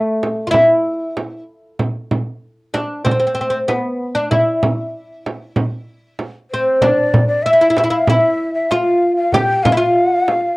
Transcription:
Already playing: oud A3
0.23 frame drum
0.47 oud E4 F4
0.54 frame drum
1.17 frame drum
1.79 frame drum
2.11 frame drum
2.74 oud D4, frame drum
3.05 oud C4, frame drum
3.11 oud C4
3.20 oud C4
3.27 oud C4
3.35 oud C4
3.41 oud C4
3.50 oud C4
3.68 oud B3, frame drum
4.15 oud D4
4.31 oud E4, frame drum
4.63 frame drum
5.26 frame drum
5.56 frame drum
6.19 frame drum
6.51 oud C4, ney C5
6.81 oud D4, ney D5, darbuka dum, frame drum
6.99 darbuka ka
7.14 darbuka dum, frame drum
7.28 ney D5
7.43 oud E4, ney E5, darbuka ka
7.53 oud E4
7.61 oud E4
7.70 oud E4
7.76 oud E4, darbuka tek, frame drum
7.84 oud E4
7.90 oud E4, ney F5
8.07 oud E4, ney E5, frame drum, darbuka dum
8.39 darbuka ka
8.54 ney E5
8.70 oud F4, ney F5, darbuka tek, frame drum
9.02 darbuka ka
9.16 ney F5, darbuka ka
9.32 oud G4, ney G5, darbuka dum, frame drum
9.63 oud F4, ney F5, darbuka dum, frame drum
9.72 oud E4
9.77 oud F4, ney F5
9.97 darbuka ka
10.12 darbuka ka
10.28 frame drum

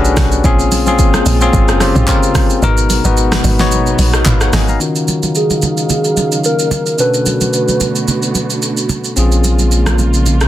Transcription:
Already playing: log drum bass B1, string section D3 D#3 A3 B3, tine electric piano C#4 D4 F#4 G4 G#4 A4 B4
0.05 shaker
0.17 log drum bass B1, kick, cross-stick, snare, open hi-hat, high conga, low conga, shaker
0.32 shaker
0.44 log drum bass A#1, string section C#3 G#3 A#3 F4, tine electric piano C4 C#4 F4 G#4, kick, shaker
0.59 shaker
0.72 open hi-hat, high conga, shaker
0.86 tine electric piano C4 C#4 F4 G#4, high conga, shaker
0.99 kick, shaker
1.14 cross-stick, high conga, shaker
1.26 log drum bass A#1, open hi-hat, high conga, low conga, shaker
1.41 tine electric piano C4 C#4 F4 G#4, high conga, shaker
1.53 log drum bass G#1, kick, shaker
1.68 log drum bass F#1, cross-stick, shaker
1.80 tine electric piano C4 C#4 F4 G4, cross-stick, open hi-hat, high conga, shaker
1.96 log drum bass A#1, mid tom, shaker
2.08 tine electric piano C4 C#4 F4 A#4, kick, clap, shaker
2.23 shaker
2.35 kick, cross-stick, open hi-hat, high conga, low conga, shaker
2.50 shaker
2.62 log drum bass G#1, string section B2 F#3 B3, tine electric piano B3 D#4 F#4 A#4, shaker
2.78 shaker
2.90 open hi-hat, high conga, shaker
3.05 log drum bass G#1, tine electric piano B3 D#4 F#4 B4, high conga, shaker
3.17 shaker
3.32 cross-stick, snare, high conga, shaker
3.44 log drum bass G#1, open hi-hat, high conga, low conga, shaker
3.59 tine electric piano B3 D#4 F#4 C#5, snare, high conga, shaker
3.72 shaker
3.86 shaker
3.99 log drum bass A#1, open hi-hat, high conga, shaker
4.14 tine electric piano A#4 D#5, cross-stick, shaker
4.26 log drum bass G#1, tine electric piano B4 F5, clap, mid tom, shaker
4.41 tine electric piano C#5 F#5, cross-stick, shaker
4.53 log drum bass G#1, tine electric piano D#5 G#5, cross-stick, snare, open hi-hat, high conga, low conga, shaker
4.68 tine electric piano F5 A#5, shaker
4.80 string section C#3 F#3 D#4 F5, tine electric piano D#3 C#4 F4 F#4 A#4, shaker
4.96 shaker
5.08 high conga, shaker
5.23 high conga, shaker
5.35 soft synth lead G#4, shaker
5.50 high conga, shaker
5.62 high conga, low conga, shaker
5.77 shaker
5.90 low conga, shaker
6.05 shaker
6.17 high conga, shaker
6.32 shaker
6.44 soft synth lead A#4, shaker
6.59 shaker
6.71 high conga, low conga, shaker
6.86 shaker
6.98 tine electric piano B2 C#4 D4 F#4 A4, string section D3 A3 B3 F#4, soft synth lead B4, shaker
7.14 shaker
7.26 high conga, shaker
7.41 high conga, shaker
7.53 shaker
7.68 high conga, shaker
7.81 high conga, low conga, shaker
7.96 shaker
8.08 low conga, shaker
8.23 shaker
8.35 high conga, shaker
8.50 shaker
8.62 shaker
8.77 shaker
8.89 high conga, low conga, shaker
9.04 shaker
9.16 analog synth bass A#1, string section C#3 G#3 A#3 F4, tine electric piano C4 C#4 F4 G#4, shaker
9.32 shaker
9.44 high conga, shaker
9.59 high conga, shaker
9.71 shaker
9.86 cross-stick, high conga, shaker
9.99 high conga, low conga, shaker
10.14 shaker
10.26 low conga, shaker
10.41 cross-stick, shaker

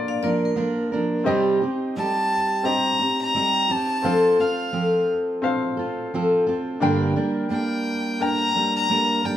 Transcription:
Already playing: steel-string acoustic guitar F3 A#3 D4 A#4, felt piano A#3 F4 D5
0.08 vibraphone D5 F5
0.23 steel-string acoustic guitar F3 A#3 D4 A#4, vibraphone A#4 D5
0.45 vibraphone A#4
0.56 steel-string acoustic guitar F3 A#3 D4 A#4
0.92 steel-string acoustic guitar F3 A#3 D4 A#4
1.24 steel-string acoustic guitar C3 G3 C4 D#4 G4, felt piano C4 G4 D#5
1.61 steel-string acoustic guitar C4 D#4 G4
1.96 steel-string acoustic guitar G3 C4 D#4 G4, violin A5
2.63 felt piano C4 G4 D#5, violin A#5
2.99 steel-string acoustic guitar C4 D#4 G4
3.23 violin A#5
3.35 steel-string acoustic guitar G3 C4 D#4 G4
3.70 steel-string acoustic guitar C4 D#4 G4, violin A5
4.03 steel-string acoustic guitar F3 C4 F4 A4, felt piano C4 A4 F5
4.39 steel-string acoustic guitar C4 F4 A4, violin F5
4.73 steel-string acoustic guitar F3 C4 F4 A4
5.42 felt piano C4 A4 F5
5.77 steel-string acoustic guitar C4 F4 A4
6.14 steel-string acoustic guitar F3 C4 F4 A4
6.47 steel-string acoustic guitar C4 F4 A4
6.80 steel-string acoustic guitar G2 D3 G3 A#3 D4 A#4, felt piano D4 A#4 G5
7.16 steel-string acoustic guitar G3 A#3 D4 A#4
7.49 steel-string acoustic guitar G3 A#3 D4 A#4, violin G5
8.20 felt piano D4 A#4 G5, violin A#5
8.54 steel-string acoustic guitar G3 A#3 D4 A#4
8.76 violin A#5
8.89 steel-string acoustic guitar G3 A#3 D4 A#4
9.24 steel-string acoustic guitar G3 A#3 D4 A#4, violin G5

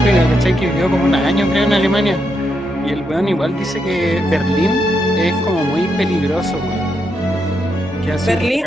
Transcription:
Already playing: double bass section B1, cello section B2, viola section G#3 B3, violin section G#4 G#5
0.14 viola section B3 D4, violin section E4 E5
0.35 viola section G#3 B3, violin section D4 D5
0.57 double bass section C#2, cello section C#3, viola section A3 C#4, violin section C#4 C#5
0.81 viola section F#3 A3
1.03 viola section A3 C#4
1.24 viola section F#3 A3
1.46 double bass section C#2, cello section C#3, viola section A3 C#4
1.67 viola section F#3 A3
1.88 viola section A3 C#4
2.09 viola section F#3 A3
2.30 double bass section C#2, cello section C#3, viola section G#3 C#4
2.52 viola section F3 F4
2.73 viola section G#3 C#4
2.93 viola section F3 F4
3.14 double bass section C#2, cello section C#3, viola section G#3 C#4
3.35 viola section F3 F4
3.55 viola section G#3 C#4, violin section B4 B5
3.78 viola section F3 F4
3.96 double bass section F#1, cello section F#2, viola section A3 C#4, violin section A4 A5
4.17 viola section F#3 A3
4.38 viola section A3 C#4
4.58 viola section F#3 A3
4.78 double bass section F#1, cello section F#2, viola section A3 C#4
4.98 viola section F#3 A3
5.16 viola section A3 C#4
5.37 viola section F#3 A3
5.55 double bass section F#1, cello section F#2, viola section A3 C#4, violin section G#4 G#5
5.74 viola section F#3 A3
5.94 viola section A3 C#4
6.14 viola section F#3 A3
6.33 double bass section F#1, cello section F#2, viola section A3 C#4, violin section F#4 F#5
6.52 viola section F#3 A3
6.71 viola section A3 C#4
6.91 viola section F#3 A3
7.10 double bass section F#1, cello section F#2, viola section D3 B3, violin section E4 E5
7.31 viola section F#3 D4
7.51 viola section D3 B3
7.70 viola section F#3 D4, violin section C#4 C#5
7.89 double bass section F#1, cello section F#2, viola section D3 B3, violin section D4 D5
8.09 viola section F#3 D4
8.26 viola section D3 B3

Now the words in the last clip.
pega, ¿cachai? Que vivió como un año, creo, en Alemania. Y el weón igual dice que Berlín es como muy peligroso, weón. Que Berlín,